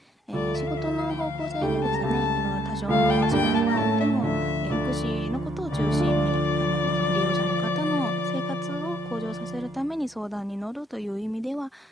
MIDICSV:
0, 0, Header, 1, 4, 480
1, 0, Start_track
1, 0, Key_signature, -1, "minor"
1, 0, Tempo, 426439
1, 398, Time_signature, 3, 2, 24, 8
1, 3751, Tempo, 453858
1, 4711, Tempo, 491803
1, 11799, End_track
2, 0, Start_track
2, 0, Title_t, "Violin"
2, 0, Program_c, 0, 40
2, 388, Note_on_c, 0, 74, 52
2, 623, Note_on_c, 0, 76, 50
2, 640, Note_off_c, 0, 74, 0
2, 759, Note_on_c, 0, 77, 49
2, 776, Note_off_c, 0, 76, 0
2, 874, Note_on_c, 0, 76, 58
2, 891, Note_off_c, 0, 77, 0
2, 1116, Note_on_c, 0, 77, 52
2, 1133, Note_off_c, 0, 76, 0
2, 1237, Note_on_c, 0, 79, 52
2, 1254, Note_off_c, 0, 77, 0
2, 1354, Note_on_c, 0, 77, 58
2, 1370, Note_off_c, 0, 79, 0
2, 1573, Note_off_c, 0, 77, 0
2, 1580, Note_on_c, 0, 76, 56
2, 1707, Note_off_c, 0, 76, 0
2, 1719, Note_on_c, 0, 77, 54
2, 1827, Note_on_c, 0, 79, 69
2, 1844, Note_off_c, 0, 77, 0
2, 2067, Note_off_c, 0, 79, 0
2, 2073, Note_on_c, 0, 81, 70
2, 2191, Note_on_c, 0, 82, 71
2, 2208, Note_off_c, 0, 81, 0
2, 2300, Note_off_c, 0, 82, 0
2, 2307, Note_on_c, 0, 81, 81
2, 3009, Note_off_c, 0, 81, 0
2, 3268, Note_on_c, 0, 77, 93
2, 3495, Note_on_c, 0, 79, 95
2, 3512, Note_off_c, 0, 77, 0
2, 3628, Note_on_c, 0, 81, 89
2, 3645, Note_off_c, 0, 79, 0
2, 3739, Note_off_c, 0, 81, 0
2, 3746, Note_on_c, 0, 79, 101
2, 3977, Note_off_c, 0, 79, 0
2, 3983, Note_on_c, 0, 81, 80
2, 4030, Note_off_c, 0, 81, 0
2, 4113, Note_on_c, 0, 82, 80
2, 4220, Note_on_c, 0, 81, 88
2, 4236, Note_off_c, 0, 82, 0
2, 4459, Note_off_c, 0, 81, 0
2, 4465, Note_on_c, 0, 76, 67
2, 4550, Note_off_c, 0, 76, 0
2, 4713, Note_on_c, 0, 76, 74
2, 5178, Note_on_c, 0, 74, 56
2, 5193, Note_off_c, 0, 76, 0
2, 5661, Note_off_c, 0, 74, 0
2, 6151, Note_on_c, 0, 74, 88
2, 9774, Note_off_c, 0, 74, 0
2, 11799, End_track
3, 0, Start_track
3, 0, Title_t, "Grand piano"
3, 0, Program_c, 1, 0
3, 371, Note_on_c, 1, 38, 36
3, 377, Note_on_c, 1, 57, 30
3, 379, Note_on_c, 1, 65, 32
3, 385, Note_on_c, 1, 69, 30
3, 601, Control_c, 1, 64, 127
3, 1782, Note_off_c, 1, 38, 0
3, 1785, Note_off_c, 1, 57, 0
3, 1786, Note_off_c, 1, 65, 0
3, 1789, Note_off_c, 1, 69, 0
3, 1814, Note_on_c, 1, 37, 45
3, 1816, Note_on_c, 1, 57, 39
3, 1825, Note_on_c, 1, 67, 38
3, 1828, Note_on_c, 1, 69, 37
3, 1860, Control_c, 1, 64, 0
3, 2072, Control_c, 1, 64, 127
3, 2271, Note_off_c, 1, 37, 0
3, 2278, Note_off_c, 1, 57, 0
3, 2286, Note_off_c, 1, 67, 0
3, 2288, Note_on_c, 1, 37, 50
3, 2290, Note_off_c, 1, 69, 0
3, 2295, Note_on_c, 1, 57, 43
3, 2302, Note_on_c, 1, 67, 43
3, 2307, Note_on_c, 1, 69, 41
3, 3225, Note_off_c, 1, 37, 0
3, 3229, Note_off_c, 1, 57, 0
3, 3232, Note_off_c, 1, 67, 0
3, 3235, Note_off_c, 1, 69, 0
3, 3244, Note_on_c, 1, 38, 60
3, 3248, Note_on_c, 1, 57, 54
3, 3254, Note_on_c, 1, 65, 49
3, 3261, Note_on_c, 1, 69, 50
3, 3290, Control_c, 1, 64, 0
3, 3466, Control_c, 1, 64, 127
3, 3725, Note_off_c, 1, 38, 0
3, 3728, Note_off_c, 1, 57, 0
3, 3730, Note_on_c, 1, 43, 65
3, 3731, Note_off_c, 1, 65, 0
3, 3734, Note_off_c, 1, 69, 0
3, 3734, Note_on_c, 1, 58, 52
3, 3742, Note_on_c, 1, 62, 55
3, 3747, Note_on_c, 1, 67, 49
3, 3774, Control_c, 1, 64, 0
3, 3963, Control_c, 1, 64, 127
3, 4193, Note_on_c, 1, 45, 52
3, 4196, Note_off_c, 1, 43, 0
3, 4198, Note_off_c, 1, 58, 0
3, 4200, Note_on_c, 1, 57, 45
3, 4202, Note_off_c, 1, 62, 0
3, 4204, Note_off_c, 1, 67, 0
3, 4208, Note_on_c, 1, 61, 41
3, 4210, Note_on_c, 1, 64, 43
3, 4242, Control_c, 1, 64, 0
3, 4440, Control_c, 1, 64, 127
3, 4675, Note_off_c, 1, 57, 0
3, 4683, Note_off_c, 1, 45, 0
3, 4686, Note_on_c, 1, 38, 45
3, 4690, Note_off_c, 1, 61, 0
3, 4691, Note_on_c, 1, 57, 39
3, 4692, Note_off_c, 1, 64, 0
3, 4699, Note_on_c, 1, 62, 39
3, 4704, Note_on_c, 1, 65, 36
3, 4733, Control_c, 1, 64, 0
3, 4886, Control_c, 1, 64, 127
3, 5142, Note_off_c, 1, 38, 0
3, 5147, Note_off_c, 1, 57, 0
3, 5152, Note_off_c, 1, 62, 0
3, 5156, Note_on_c, 1, 38, 44
3, 5158, Note_off_c, 1, 65, 0
3, 5161, Note_on_c, 1, 57, 37
3, 5166, Note_on_c, 1, 62, 34
3, 5172, Note_on_c, 1, 65, 36
3, 6110, Note_off_c, 1, 38, 0
3, 6113, Note_off_c, 1, 57, 0
3, 6116, Note_off_c, 1, 62, 0
3, 6119, Note_off_c, 1, 65, 0
3, 6155, Note_on_c, 1, 38, 57
3, 6172, Control_c, 1, 64, 0
3, 6225, Note_on_c, 1, 50, 55
3, 6292, Note_on_c, 1, 57, 52
3, 6328, Control_c, 1, 64, 127
3, 6360, Note_on_c, 1, 62, 55
3, 6427, Note_on_c, 1, 65, 58
3, 6498, Note_on_c, 1, 74, 59
3, 9056, Control_c, 1, 64, 0
3, 10089, Note_off_c, 1, 38, 0
3, 10158, Note_off_c, 1, 50, 0
3, 10226, Note_off_c, 1, 57, 0
3, 10294, Note_off_c, 1, 62, 0
3, 10361, Note_off_c, 1, 65, 0
3, 10432, Note_off_c, 1, 74, 0
3, 11799, End_track
4, 0, Start_track
4, 0, Title_t, "Cello"
4, 0, Program_c, 2, 42
4, 385, Note_on_c, 2, 53, 38
4, 1788, Note_off_c, 2, 53, 0
4, 1832, Note_on_c, 2, 55, 47
4, 3219, Note_off_c, 2, 55, 0
4, 3270, Note_on_c, 2, 57, 64
4, 3734, Note_on_c, 2, 58, 62
4, 3750, Note_off_c, 2, 57, 0
4, 4218, Note_on_c, 2, 57, 63
4, 4234, Note_off_c, 2, 58, 0
4, 4706, Note_on_c, 2, 53, 51
4, 4721, Note_off_c, 2, 57, 0
4, 5179, Note_off_c, 2, 53, 0
4, 5183, Note_on_c, 2, 53, 46
4, 5913, Note_off_c, 2, 53, 0
4, 6151, Note_on_c, 2, 53, 73
4, 9774, Note_off_c, 2, 53, 0
4, 11799, End_track
0, 0, End_of_file